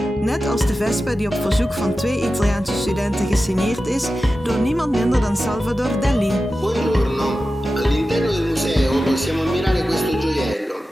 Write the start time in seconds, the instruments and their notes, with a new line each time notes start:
Already playing: hollow-body jazz guitar D#4 G#4, clean electric guitar G#4
0.16 fingered electric bass C#2
0.40 hollow-body jazz guitar G#3 C#4 F4 G#4, upright piano G#3 C#4 F4 G#4, closed hi-hat
0.61 fingered electric bass B1, kick, cross-stick
0.85 fingered electric bass A#1, upright piano G#3 C#4 F4 G#4, hollow-body jazz guitar G#3 C#4 F4 G#4, closed hi-hat
1.07 fingered electric bass G#1, upright piano F4 G#4
1.31 upright piano G#3 C#4 F4 G#4, hollow-body jazz guitar G#3 C#4 F4 G#4, clean electric guitar D#5, closed hi-hat
1.52 fingered electric bass F1, kick, cross-stick
1.77 upright piano G#3 C#4 F4 G#4, hollow-body jazz guitar G#3 C#4 F4 G#4, closed hi-hat
1.97 fingered electric bass F#1, clean electric guitar C#5
2.21 hollow-body jazz guitar F#3 A#3 C#4 F#4, upright piano F#3 A#3 C#4 F#4, closed hi-hat
2.42 fingered electric bass G#1, kick, cross-stick
2.67 fingered electric bass B1, upright piano F#3 A#3 C#4 F#4, hollow-body jazz guitar F#3 A#3 C#4 F#4, clean electric guitar B4, closed hi-hat
2.88 fingered electric bass C#2, upright piano C#4 F#4, clean electric guitar A#4
3.12 upright piano F#3 A#3 C#4 F#4, hollow-body jazz guitar F#3 A#3 C#4 F#4, closed hi-hat
3.33 fingered electric bass A#1, kick, cross-stick
3.57 hollow-body jazz guitar F#3 A#3 C#4 F#4, upright piano F#3 A#3 C#4 F#4, clean electric guitar C#5, closed hi-hat
3.78 fingered electric bass B1, clean electric guitar B4
4.02 upright piano F#3 B3 D#4 F#4, hollow-body jazz guitar F#3 B3 D#4 F#4, closed hi-hat
4.23 fingered electric bass D#2, clean electric guitar B4, kick, cross-stick
4.48 fingered electric bass C#2, upright piano F#3 B3 D#4 F#4, hollow-body jazz guitar F#3 B3 D#4 F#4, closed hi-hat
4.69 fingered electric bass B1, upright piano D#4 F#4
4.93 fingered electric bass A#1, hollow-body jazz guitar F#3 B3 D#4 F#4, upright piano F#3 B3 D#4 F#4, clean electric guitar F#4, closed hi-hat
5.14 fingered electric bass F#1, clean electric guitar A#4, kick, cross-stick
5.39 hollow-body jazz guitar F#3 B3 D#4 F#4, upright piano F#3 B3 D#4 F#4, closed hi-hat
5.59 fingered electric bass G#1, clean electric guitar B4
5.84 upright piano G#3 B3 D#4 G#4, hollow-body jazz guitar G#3 B3 D#4 G#4, clean electric guitar C#5, closed hi-hat
6.04 fingered electric bass A#1, upright piano D#4 G#4, clean electric guitar D#5, kick, cross-stick
6.29 fingered electric bass B1, upright piano G#3 B3 D#4 G#4, hollow-body jazz guitar G#3 B3 D#4 G#4, closed hi-hat
6.50 fingered electric bass D#2, upright piano D#4 G#4, clean electric guitar B4
6.74 upright piano G#3 B3 D#4 G#4, hollow-body jazz guitar G#3 B3 D#4 G#4, clean electric guitar A#4, closed hi-hat
6.95 fingered electric bass B1, kick, cross-stick
7.19 upright piano G#3 B3 D#4 G#4, hollow-body jazz guitar G#3 B3 D#4 G#4, clean electric guitar G#4, closed hi-hat
7.40 fingered electric bass C#2
7.64 upright piano G#3 C#4 F4 G#4, hollow-body jazz guitar G#3 C#4 F4 G#4, closed hi-hat
7.85 fingered electric bass B1, upright piano F4 G#4, kick, cross-stick
8.09 fingered electric bass A#1, upright piano G#3 C#4 F4 G#4, hollow-body jazz guitar G#3 C#4 F4 G#4, closed hi-hat
8.31 fingered electric bass G#1, upright piano F4 G#4
8.55 upright piano G#3 C#4 F4 G#4, hollow-body jazz guitar G#3 C#4 F4 G#4, closed hi-hat
8.76 fingered electric bass F1, kick, snare
8.92 snare
9.01 upright piano G#3 C#4 F4 G#4, hollow-body jazz guitar G#3 C#4 F4 G#4
9.06 snare
9.22 fingered electric bass F#1, crash
9.46 hollow-body jazz guitar F#3 A#3 C#4 F#4, upright piano A#3 C#4 F#4 A#4, closed hi-hat
9.67 fingered electric bass A#1, clean electric guitar F#4, kick, cross-stick
9.91 hollow-body jazz guitar F#3 A#3 C#4 F#4, upright piano A#3 C#4 F#4 A#4, clean electric guitar G#4, closed hi-hat
10.12 fingered electric bass C#2, clean electric guitar A#4
10.36 hollow-body jazz guitar F#3 A#3 C#4 F#4, upright piano A#3 C#4 F#4 A#4, closed hi-hat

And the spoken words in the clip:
net als de Vespa die op verzoek van twee Italiaanse studenten gesigneerd is door niemand minder dan Salvador Dalí. Buongiorno, all'interno del museo possiamo ammirare questo gioiello,